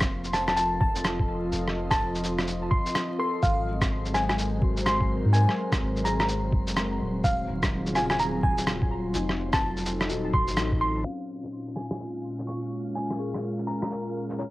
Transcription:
0.00 1.52 F1 medium
0.00 3.43 F3 medium
0.00 11.06 C4 medium
0.00 3.44 F4 medium
0.00 3.45 A#4 medium
0.00 1.28 C5 medium
0.00 0.54 C6 medium
0.00 11.07 C6 medium
0.00 kick loud
0.00 cross-stick loud
0.00 shaker medium
0.20 3.43 A4 medium
0.24 shaker soft
0.34 0.43 A5 medium
0.34 cross-stick soft
0.34 shaker medium
0.48 0.54 A5 medium
0.48 cross-stick medium
0.48 shaker soft
0.57 0.79 A5 medium
0.57 shaker medium
0.63 4.21 D#5 medium
0.81 1.06 A5 medium
0.81 kick loud
0.96 shaker medium
1.05 cross-stick loud
1.05 shaker medium
1.20 kick medium
1.52 1.99 F1 medium
1.52 shaker medium
1.68 cross-stick soft
1.91 2.16 A5 medium
1.91 kick loud
1.91 cross-stick loud
1.91 shaker medium
2.00 2.70 F1 medium
2.15 shaker soft
2.24 shaker medium
2.39 cross-stick medium
2.39 shaker soft
2.48 shaker medium
2.71 2.97 C6 medium
2.71 kick loud
2.86 shaker medium
2.95 cross-stick loud
2.95 shaker soft
3.19 3.63 A4 medium
3.19 3.49 C6 medium
3.43 5.23 G#1 medium
3.43 7.24 G#3 medium
3.43 3.68 F5 medium
3.43 kick loud
3.43 shaker medium
3.49 11.05 F#3 medium
3.59 8.01 C5 medium
3.81 kick loud
3.81 cross-stick loud
3.81 shaker medium
4.06 shaker soft
4.14 8.02 A#4 medium
4.14 5.80 C5 medium
4.14 4.24 G#5 medium
4.14 cross-stick soft
4.14 shaker soft
4.29 4.35 G#5 medium
4.29 cross-stick medium
4.29 shaker soft
4.38 shaker medium
4.62 6.28 F#4 medium
4.62 kick loud
4.77 shaker medium
4.86 5.11 C6 medium
4.86 cross-stick loud
4.86 shaker medium
5.00 kick medium
5.25 5.46 G#2 medium
5.33 7.00 A#4 medium
5.33 5.58 G#5 medium
5.33 shaker medium
5.49 cross-stick soft
5.72 kick loud
5.72 cross-stick loud
5.72 shaker medium
5.82 6.52 G#1 medium
5.96 shaker soft
6.05 7.44 G#4 medium
6.05 6.14 A#5 medium
6.05 shaker soft
6.20 6.26 A#5 medium
6.20 cross-stick medium
6.20 shaker soft
6.29 shaker medium
6.52 6.99 F#1 medium
6.52 kick loud
6.67 shaker medium
6.77 cross-stick loud
6.77 shaker soft
7.01 7.47 D#1 medium
7.24 9.15 D#3 medium
7.24 7.49 F5 medium
7.24 kick loud
7.24 shaker medium
7.43 9.14 C#3 medium
7.43 9.15 F4 medium
7.49 9.14 D#1 medium
7.62 9.15 G#4 medium
7.62 kick loud
7.62 cross-stick loud
7.62 shaker soft
7.87 shaker soft
7.95 9.34 F4 medium
7.95 8.05 G#5 medium
7.95 cross-stick soft
7.95 shaker medium
8.10 8.16 G#5 medium
8.10 cross-stick medium
8.10 shaker soft
8.19 8.41 A#5 medium
8.19 shaker medium
8.43 8.68 G#5 medium
8.43 kick medium
8.58 shaker medium
8.67 cross-stick loud
8.67 shaker medium
8.82 kick medium
9.14 9.61 F1 loud
9.14 10.55 D#4 medium
9.14 shaker medium
9.29 cross-stick soft
9.34 11.05 A4 medium
9.47 11.99 D#4 medium
9.53 9.78 A5 medium
9.53 kick loud
9.53 cross-stick loud
9.53 shaker medium
9.63 10.11 F1 medium
9.77 shaker soft
9.86 shaker medium
10.01 cross-stick medium
10.01 shaker soft
10.09 10.50 D#1 medium
10.09 11.25 F#4 medium
10.09 shaker medium
10.33 10.59 C6 medium
10.33 kick loud
10.48 11.04 A1 medium
10.48 shaker medium
10.57 11.25 D#4 medium
10.57 cross-stick loud
10.57 shaker medium
10.72 kick medium
10.81 11.05 C6 medium
11.04 14.50 A#2 medium
11.04 12.71 C#4 soft
11.04 14.50 F4 medium
11.04 11.30 F5 medium
11.04 14.50 F5 medium
11.04 shaker medium
11.17 14.50 C#4 medium
11.41 14.50 G#3 medium
11.41 shaker medium
11.67 shaker soft
11.76 11.86 G#5 medium
11.76 cross-stick soft
11.76 shaker soft
11.91 11.97 G#5 medium
11.91 cross-stick medium
12.00 shaker medium
12.37 14.50 A#4 medium
12.37 shaker soft
12.47 12.73 C#6 medium
12.47 shaker medium
12.95 13.21 G#5 medium
12.95 shaker medium
13.10 cross-stick soft
13.19 14.50 G#4 medium
13.34 cross-stick soft
13.34 shaker medium
13.58 shaker soft
13.67 13.76 A#5 medium
13.67 shaker soft
13.82 13.88 A#5 medium
13.82 cross-stick medium
13.91 shaker medium
14.30 shaker medium
14.38 14.50 C#5 medium
14.38 shaker soft

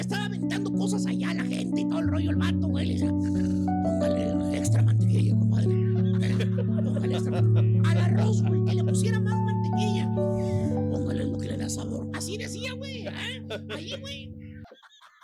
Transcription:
0.00 1.99 B2 soft
0.00 0.73 F#3 soft
0.10 1.35 B3 soft
0.43 1.68 D4 soft
0.74 2.00 F#3 soft
1.39 2.65 B3 soft
1.72 2.98 D4 soft
2.05 4.61 F#2 medium
2.36 3.34 F#3 soft
2.70 3.96 B3 soft
3.02 4.28 D4 soft
3.35 4.61 F#3 soft
3.68 3.82 F#5 soft
3.85 3.99 E5 soft
4.01 4.63 B3 soft
4.01 4.61 D5 medium
4.33 4.64 D4 soft
4.66 7.34 A2 soft
4.99 5.97 F#3 soft
5.31 6.62 A3 soft
5.66 6.98 F#4 soft
5.98 7.33 F#3 soft
6.68 8.08 A3 soft
7.04 8.48 F#4 soft
7.37 10.60 A2 soft
7.74 8.90 F#3 soft
8.11 9.70 A3 soft
8.50 10.14 F#4 soft
8.91 10.61 F#3 soft
9.32 9.71 A5 soft
9.73 10.59 A3 soft
9.73 10.14 F#5 soft
10.16 10.62 F#4 soft
10.16 10.60 D5 soft
10.49 13.85 G2 soft
10.55 13.90 D3 soft
10.60 13.96 A3 soft
10.65 14.01 D4 soft
10.71 14.07 B4 soft
10.77 14.13 G5 soft

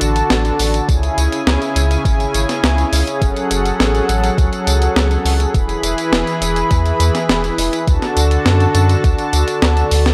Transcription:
0.00 0.22 A1 medium
0.00 0.86 D3 medium
0.00 0.86 D4 medium
0.00 0.86 F#4 medium
0.00 0.86 A4 medium
0.00 0.86 A5 medium
0.00 closed hi-hat medium
0.00 tambourine medium
0.16 closed hi-hat medium
0.16 tambourine soft
0.30 0.51 A1 loud
0.30 snare loud
0.30 closed hi-hat medium
0.30 tambourine soft
0.45 closed hi-hat soft
0.45 tambourine soft
0.59 0.80 A1 medium
0.59 open hi-hat medium
0.59 tambourine medium
0.74 closed hi-hat medium
0.74 tambourine soft
0.88 1.09 C#2 loud
0.88 3.19 C#3 medium
0.88 5.50 C#4 medium
0.88 3.19 E4 medium
0.88 5.50 G#4 medium
0.88 3.19 G#5 medium
0.88 kick loud
0.88 closed hi-hat medium
0.88 tambourine soft
1.03 closed hi-hat soft
1.03 tambourine soft
1.18 1.28 C#2 medium
1.18 closed hi-hat medium
1.18 tambourine medium
1.32 closed hi-hat soft
1.32 tambourine soft
1.47 1.57 C#2 medium
1.47 snare loud
1.47 closed hi-hat medium
1.47 tambourine soft
1.62 closed hi-hat soft
1.62 tambourine soft
1.76 1.97 C#2 loud
1.76 closed hi-hat medium
1.76 tambourine medium
1.91 closed hi-hat medium
1.91 tambourine soft
2.05 2.26 G#1 medium
2.05 kick loud
2.05 closed hi-hat soft
2.05 tambourine soft
2.20 closed hi-hat soft
2.20 tambourine soft
2.34 2.45 G#1 medium
2.34 closed hi-hat medium
2.34 tambourine medium
2.49 snare soft
2.49 closed hi-hat medium
2.49 tambourine soft
2.63 2.84 C#2 medium
2.63 snare loud
2.63 closed hi-hat medium
2.63 tambourine soft
2.78 closed hi-hat soft
2.78 tambourine soft
2.92 3.03 C#2 loud
2.92 open hi-hat medium
2.92 tambourine medium
3.07 closed hi-hat soft
3.07 tambourine soft
3.22 3.32 F#1 loud
3.22 5.52 F#3 medium
3.22 5.52 A4 medium
3.22 5.52 F#5 medium
3.22 kick loud
3.22 closed hi-hat medium
3.22 tambourine soft
3.36 closed hi-hat soft
3.36 tambourine soft
3.51 3.72 F#1 medium
3.51 closed hi-hat medium
3.51 tambourine medium
3.66 closed hi-hat soft
3.66 tambourine soft
3.80 4.01 A1 loud
3.80 snare loud
3.80 closed hi-hat soft
3.80 tambourine soft
3.95 closed hi-hat soft
3.95 tambourine soft
4.09 4.30 A1 loud
4.09 closed hi-hat medium
4.09 tambourine medium
4.24 closed hi-hat soft
4.24 tambourine soft
4.38 4.48 C#2 loud
4.38 kick loud
4.38 closed hi-hat soft
4.38 tambourine soft
4.53 closed hi-hat soft
4.53 tambourine soft
4.67 4.88 C#2 medium
4.67 closed hi-hat medium
4.67 tambourine medium
4.82 closed hi-hat medium
4.82 tambourine soft
4.96 5.17 C#2 loud
4.96 snare loud
4.96 closed hi-hat medium
4.96 tambourine soft
5.11 closed hi-hat soft
5.11 tambourine soft
5.25 5.46 C#2 medium
5.25 open hi-hat medium
5.25 tambourine medium
5.40 closed hi-hat soft
5.40 tambourine soft
5.54 5.75 E1 loud
5.54 7.85 E3 medium
5.54 7.85 E4 medium
5.54 7.85 G#4 medium
5.54 7.85 B4 medium
5.54 7.85 B5 loud
5.54 kick loud
5.54 closed hi-hat medium
5.54 tambourine soft
5.69 closed hi-hat soft
5.69 tambourine soft
5.83 5.94 E1 medium
5.83 closed hi-hat medium
5.83 tambourine medium
5.98 closed hi-hat medium
5.98 tambourine soft
6.12 6.23 E1 medium
6.12 snare loud
6.12 closed hi-hat soft
6.12 tambourine soft
6.27 closed hi-hat soft
6.27 tambourine soft
6.41 6.62 E1 loud
6.41 closed hi-hat medium
6.41 tambourine medium
6.56 closed hi-hat soft
6.56 tambourine soft
6.71 6.92 E2 medium
6.71 kick loud
6.71 closed hi-hat medium
6.71 tambourine soft
6.86 closed hi-hat soft
6.86 tambourine soft
7.00 7.10 E2 medium
7.00 closed hi-hat medium
7.00 tambourine medium
7.15 snare soft
7.15 closed hi-hat medium
7.15 tambourine soft
7.29 7.50 E1 medium
7.29 snare loud
7.29 closed hi-hat medium
7.29 tambourine soft
7.44 closed hi-hat soft
7.44 tambourine soft
7.58 7.69 E1 medium
7.58 open hi-hat medium
7.58 tambourine medium
7.73 closed hi-hat medium
7.73 tambourine soft
7.87 7.98 D2 loud
7.87 10.14 D3 medium
7.87 10.14 D4 medium
7.87 10.14 F#4 medium
7.87 10.14 A4 medium
7.87 10.14 A5 medium
7.87 kick loud
7.87 closed hi-hat medium
7.87 tambourine soft
8.02 snare soft
8.02 closed hi-hat soft
8.02 tambourine soft
8.16 8.37 D2 medium
8.16 closed hi-hat medium
8.16 tambourine medium
8.31 closed hi-hat medium
8.31 tambourine soft
8.45 8.67 F#2 loud
8.45 snare loud
8.45 closed hi-hat medium
8.45 tambourine soft
8.60 closed hi-hat soft
8.60 tambourine soft
8.75 8.96 F#2 loud
8.75 closed hi-hat medium
8.75 tambourine medium
8.89 closed hi-hat medium
8.89 tambourine soft
9.04 9.14 D2 medium
9.04 kick loud
9.04 closed hi-hat medium
9.04 tambourine soft
9.19 closed hi-hat soft
9.19 tambourine soft
9.33 9.43 D2 medium
9.33 closed hi-hat medium
9.33 tambourine medium
9.48 closed hi-hat medium
9.48 tambourine soft
9.62 9.83 D2 medium
9.62 snare loud
9.62 closed hi-hat medium
9.62 tambourine soft
9.77 closed hi-hat soft
9.77 tambourine soft
9.91 10.12 D2 loud
9.91 open hi-hat medium
9.91 tambourine medium
10.06 snare medium
10.06 closed hi-hat medium
10.06 tambourine soft

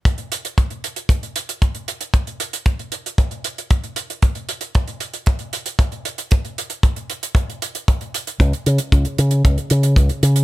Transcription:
0.05 kick loud
0.05 closed hi-hat medium
0.18 closed hi-hat soft
0.32 closed hi-hat medium
0.45 closed hi-hat medium
0.58 kick loud
0.58 closed hi-hat medium
0.70 closed hi-hat soft
0.84 closed hi-hat medium
0.96 closed hi-hat medium
1.09 kick loud
1.09 closed hi-hat medium
1.23 closed hi-hat soft
1.36 closed hi-hat loud
1.49 closed hi-hat medium
1.62 kick loud
1.62 closed hi-hat medium
1.75 closed hi-hat soft
1.88 closed hi-hat medium
2.01 closed hi-hat medium
2.14 kick loud
2.14 closed hi-hat medium
2.27 closed hi-hat soft
2.40 closed hi-hat medium
2.53 closed hi-hat medium
2.66 kick loud
2.66 closed hi-hat medium
2.79 closed hi-hat soft
2.92 closed hi-hat medium
3.06 closed hi-hat medium
3.18 kick loud
3.18 closed hi-hat medium
3.31 closed hi-hat soft
3.44 closed hi-hat loud
3.58 closed hi-hat medium
3.70 kick loud
3.70 closed hi-hat medium
3.84 closed hi-hat soft
3.96 closed hi-hat medium
4.10 closed hi-hat medium
4.22 kick loud
4.22 closed hi-hat medium
4.35 closed hi-hat soft
4.49 closed hi-hat medium
4.61 closed hi-hat medium
4.75 kick loud
4.75 closed hi-hat medium
4.88 closed hi-hat soft
5.00 closed hi-hat medium
5.14 closed hi-hat medium
5.26 kick loud
5.26 closed hi-hat medium
5.39 closed hi-hat soft
5.53 closed hi-hat medium
5.66 closed hi-hat medium
5.79 kick loud
5.79 closed hi-hat medium
5.92 closed hi-hat soft
6.05 closed hi-hat medium
6.18 closed hi-hat medium
6.31 kick loud
6.31 closed hi-hat medium
6.45 closed hi-hat soft
6.58 closed hi-hat medium
6.70 closed hi-hat medium
6.83 kick loud
6.83 closed hi-hat medium
6.96 closed hi-hat soft
7.10 closed hi-hat medium
7.23 closed hi-hat medium
7.35 kick loud
7.35 closed hi-hat medium
7.50 closed hi-hat soft
7.62 closed hi-hat medium
7.75 closed hi-hat medium
7.88 kick loud
7.88 closed hi-hat medium
8.01 closed hi-hat soft
8.14 closed hi-hat medium
8.27 closed hi-hat medium
8.40 8.52 C#2 medium
8.40 kick loud
8.40 closed hi-hat medium
8.53 closed hi-hat soft
8.66 8.78 C#3 medium
8.66 closed hi-hat medium
8.78 closed hi-hat medium
8.92 9.04 C#2 medium
8.92 kick loud
8.92 closed hi-hat medium
9.05 closed hi-hat soft
9.18 9.41 C#3 medium
9.18 closed hi-hat medium
9.31 closed hi-hat medium
9.45 9.56 C#2 medium
9.45 kick loud
9.45 closed hi-hat medium
9.58 closed hi-hat soft
9.70 9.94 C#3 medium
9.70 closed hi-hat medium
9.83 closed hi-hat medium
9.96 10.08 C#2 medium
9.96 kick loud
9.96 closed hi-hat medium
10.09 closed hi-hat soft
10.23 10.43 C#3 medium
10.23 closed hi-hat medium
10.36 closed hi-hat medium

